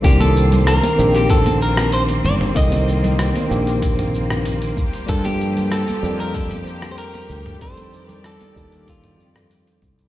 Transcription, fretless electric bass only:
\new Staff \with { instrumentName = "Fretless electric bass" } { \clef bass \time 4/4 \key c \dorian \tempo 4 = 95 c,4 r8 bes,,2 g,,8 | c,4 r8 bes,,2 r8 | g,4 r8 f,2 d,8 | f,4 r8 ees,4 f,4 c,8 | }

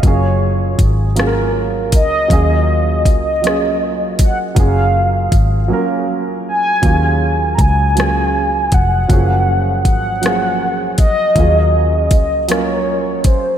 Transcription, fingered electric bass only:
\new Staff \with { instrumentName = "Fingered electric bass" } { \clef bass \time 6/8 \key ees \minor \tempo 4. = 53 ges,,4 aes,,4. des,8 | ees,4 des,4. f,,8 | ges,,4 aes,,8 r4. | ees,4 des,4. f,,8 |
ges,,4 aes,,4. des,8 | ees,4 des,4. r8 | }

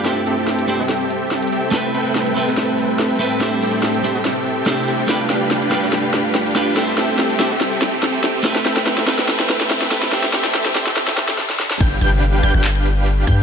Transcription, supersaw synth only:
\new Staff \with { instrumentName = "Supersaw synth" } { \time 4/4 \key c \major \tempo 4 = 143 <c' g' a' e'' g''>16 r16 <c' g' a' e'' g''>4 <c' g' a' e'' g''>16 <c' g' a' e'' g''>4.~ <c' g' a' e'' g''>16 <c' g' a' e'' g''>8 | <c' a' b' e'' g''>16 r16 <c' a' b' e'' g''>4 <c' a' b' e'' g''>16 <c' a' b' e'' g''>4.~ <c' a' b' e'' g''>16 <c' a' b' e'' g''>8 | <c' g' a' e'' g''>16 r16 <c' g' a' e'' g''>4 <c' g' a' e'' g''>16 <c' g' a' e'' g''>4.~ <c' g' a' e'' g''>16 <c' g' a' e'' g''>8 | <d' g' b' f'' g''>16 r16 <d' g' b' f'' g''>4 <d' g' b' f'' g''>16 <d' g' b' f'' g''>4.~ <d' g' b' f'' g''>16 <d' g' b' f'' g''>8 |
<c' g' a' e'' g''>16 r16 <c' g' a' e'' g''>4 <c' g' a' e'' g''>16 <c' g' a' e'' g''>4.~ <c' g' a' e'' g''>16 <c' g' a' e'' g''>8 | <c' a' b' e'' g''>16 r16 <c' a' b' e'' g''>4 <c' a' b' e'' g''>16 <c' a' b' e'' g''>4.~ <c' a' b' e'' g''>16 <c' a' b' e'' g''>8 | <c' g' a' e'' g''>16 r16 <c' g' a' e'' g''>4 <c' g' a' e'' g''>16 <c' g' a' e'' g''>4~ <c' g' a' e'' g''>16 r4 | <d' g' b' f'' g''>16 r16 <d' g' b' f'' g''>4 <d' g' b' f'' g''>16 <d' g' b' f'' g''>4.~ <d' g' b' f'' g''>16 <d' g' b' f'' g''>8 | }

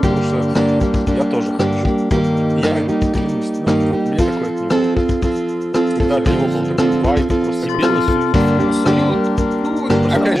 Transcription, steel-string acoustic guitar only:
\new Staff \with { instrumentName = "Steel-string acoustic guitar" } { \time 4/4 \key g \minor \tempo 4 = 116 <g, d g bes d' g'>4 <g, d g bes d' g'>8 <g bes d' g'>8 <g bes d' g'>4 <g, d g bes d' g'>8 <g bes d' g'>8 | <g, ees g bes ees' g'>4 <g, ees g bes ees' g'>8 <g bes ees' g'>8 <g bes ees' g'>4 <g, ees g bes ees' g'>8 <g bes ees' g'>8 | <f c' f' a'>4 <f c' f' a'>8 <c' f' a'>8 <f c' f' a'>4 <f c' f' a'>8 <c' f' a'>8 | <d f c' f' a'>4 <d f c' f' a'>8 <c' f' a'>8 <f c' f' a'>4 <f c' f' a'>8 <c' f' a'>8 |
<g, d g bes d' g'>8 <g bes d' g'>8 <g, d g bes d' g'>8 <g bes d' g'>8 <g bes d' g'>4 <g, d g bes d' g'>8 <g bes d' g'>8 | }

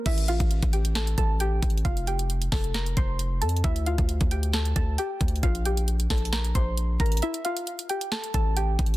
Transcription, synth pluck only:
\new Staff \with { instrumentName = "Synth pluck" } { \time 4/4 \key a \phrygian \tempo 4 = 134 <e' e''>8 <f' f''>8 r8 <g' g''>8 <a' a''>8 <a' a''>8 <g' g''>8 r8 | <f' f''>8 <g' g''>8 r8 <a' a''>8 <bes' bes''>8 <c'' c'''>4 <a' a''>8 | <e' e''>8 <f' f''>8 r8 <g' g''>8 <a' a''>8 <a' a''>8 <g' g''>8 r8 | <f' f''>8 <g' g''>8 r8 <a' a''>8 <bes' bes''>8 <c'' c'''>4 <bes' bes''>8 |
<e' e''>8 <f' f''>8 r8 <g' g''>8 <a' a''>8 <a' a''>8 <g' g''>8 r8 | }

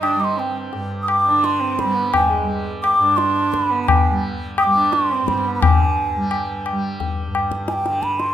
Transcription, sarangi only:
\new Staff \with { instrumentName = "Sarangi" } { \time 4/4 \key g \major \tempo 4 = 86 d'16 ees'16 c'8 r8. d'8 c'8 b8 aes8 r16 | r16 d'4 b4 r8 d'8 c'8 b16~ | b16 r2. r8. | }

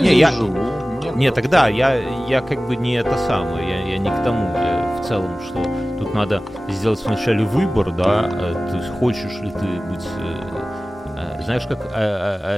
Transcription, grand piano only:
<<
  \new Staff \with { instrumentName = "Grand piano" } { \time 4/4 \key g \mixolydian \tempo 4 = 60 <b f' g'>8 <b f' g'>8 <b f' a'>8 <b f' a'>8 <b f' g'>8 <b f' a'>8 <b f' g'>8 <b f' g'>8 | <c' d' f'>8 <c' d' f'>8 <c' d' f'>8 <c' d' f'>8 <c' d' g'>8 <c' d' f'>8 <c' d' f'>8 <c' d' f'>8 | <aes c' f'>8 <aes c' f'>8 <aes c' f'>8 <aes c' e'>8 <aes c' e'>8 <aes c' g'>8 r16 f''16 d''16 c''16 | }
  \new Staff \with { instrumentName = "Grand piano" } { \clef bass \time 4/4 \key g \mixolydian b,4. r2 r8 | a,4. r2 r8 | c4. r2 r8 | }
>>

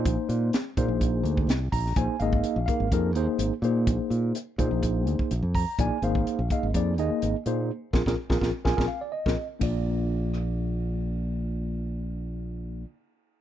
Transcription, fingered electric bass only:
\new Staff \with { instrumentName = "Fingered electric bass" } { \clef bass \time 4/4 \key bes \mixolydian \tempo 4 = 125 bes,,16 r16 bes,8 r8 bes,16 bes,,8. d,8 c,8 bes,,8 | bes,,16 r16 aes,,8 r16 bes,,16 r16 aes,,16 f,8 ees,16 r16 aes,,16 r16 bes,8 | bes,,16 r16 bes,8 r8 bes,16 bes,,8. d,16 r16 bes,,16 f,8 r16 | bes,,16 r16 aes,,8 r16 bes,,16 r16 aes,,16 f,8 ees,16 r16 aes,,16 r16 bes,8 |
r8 bes,,16 bes,,16 r16 bes,,16 bes,,16 r16 bes,,16 bes,,16 r8. bes,,16 r8 | bes,,1~ | bes,,1 | }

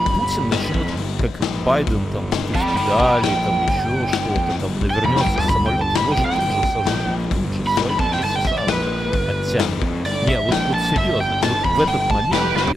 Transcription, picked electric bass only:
\new Staff \with { instrumentName = "Picked electric bass" } { \clef bass \time 4/4 \key f \lydian \tempo 4 = 132 g,,4. f,8 g,,8 r8 bes,,4 | g,,4. f,8 g,,8 r8 bes,,4 | g,,4. f,8 g,,8 r8 f,,8 g,,8 | g,,4. f,8 g,,8 r8 bes,,4 |
g,,4. f,8 g,,8 r8 bes,,4 | g,,4. f,8 g,,8 r8 bes,,4 | g,,4. f,8 g,,8 r8 f,,8 g,,8 | }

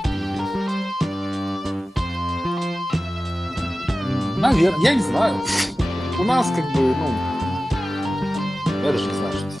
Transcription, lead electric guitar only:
\new Staff \with { instrumentName = "Lead electric guitar" } { \time 6/8 \key g \dorian \tempo 4. = 62 g'8 bes'8 c''8 d''4 r8 | c''4 c''8 e''4. | d''4 c''8 bes'4 r8 | d''8 c''8 a'2 |
g'8 bes'8 c''8 d''4 r8 | }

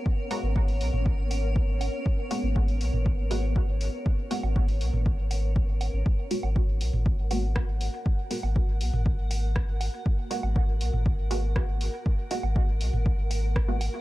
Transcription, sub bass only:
\new Staff \with { instrumentName = "Sub bass" } { \clef bass \time 4/4 \key gis \minor \tempo 4 = 120 r8. gis,,8. b,,16 gis,,2 r16 | r8. gis,,8. b,,16 gis,,2 r16 | r8. gis,,8. b,,16 gis,,2 gis,,16 | r8. gis,,8. b,,16 gis,,2 r16 |
r8. gis,,8. b,,16 gis,,2 r16 | r8. gis,,8. b,,16 gis,,2 r16 | r8. gis,,8. b,,16 gis,,2 r16 | }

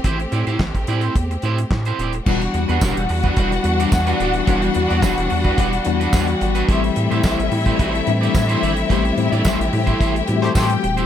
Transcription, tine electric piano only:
\new Staff \with { instrumentName = "Tine electric piano" } { \time 4/4 \key e \minor \tempo 4 = 109 r1 | <e g b d' f' fis'>4. r4 <e g b d' fis'>4. | <e g b d' fis'>4. r4 <e g b d' fis'>4. | <e g a c' g'>4. r4 <e g a c' d'>4. |
<e g a b c' g'>4. r4 <e g a c' fis' g'>4. | }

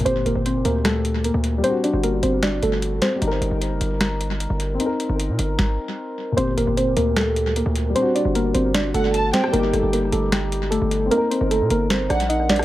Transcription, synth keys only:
\new Staff \with { instrumentName = "Synth keys" } { \time 4/4 \key g \minor \tempo 4 = 152 <c' c''>8 <bes bes'>8 <c' c''>8 <bes bes'>8 <a a'>4 <bes bes'>4 | <c' c''>8 <d' d''>8 <bes bes'>8 <c' c''>8 <d' d''>8 <a a'>4 <c' c''>8 | r1 | r1 |
<c' c''>8 <bes bes'>8 <c' c''>8 <bes bes'>8 <a a'>4 <bes bes'>4 | <c' c''>8 <d' d''>8 <bes bes'>8 <c' c''>8 <d' d''>8 <a a'>4 <c' c''>8 | <bes bes'>8 <a a'>8 <bes bes'>8 <a a'>8 <g g'>4 <a a'>4 | <bes bes'>8 <c' c''>8 <a a'>8 <bes bes'>8 <c' c''>8 <d' d''>8 <ees' ees''>8 <d' d''>8 | }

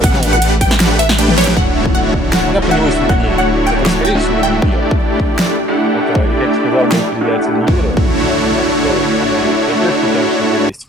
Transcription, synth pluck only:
\new Staff \with { instrumentName = "Synth pluck" } { \time 4/4 \key d \major \tempo 4 = 157 fis''8 r16 fis''8 r16 g''16 r8. e''16 r8. cis''16 r16 | fis''8 r8 fis''8 r8 fis''8 r8 fis''8 r8 | fis''8 r16 fis''8 r16 g''16 r8. g''16 r8. g''16 r16 | r1 |
r1 | r1 | r1 | }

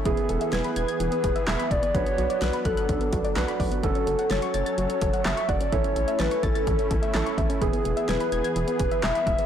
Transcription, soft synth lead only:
\new Staff \with { instrumentName = "Soft synth lead" } { \time 4/4 \key e \mixolydian \tempo 4 = 127 gis'8 a'8 b'4 b'4 e''8 d''8 | cis''4 b'8 a'2 r8 | a'4 cis''8 cis''8 cis''4 e''8 d''8 | cis''4 b'8 a'2 r8 |
gis'4 b'4 b'4 e''4 | }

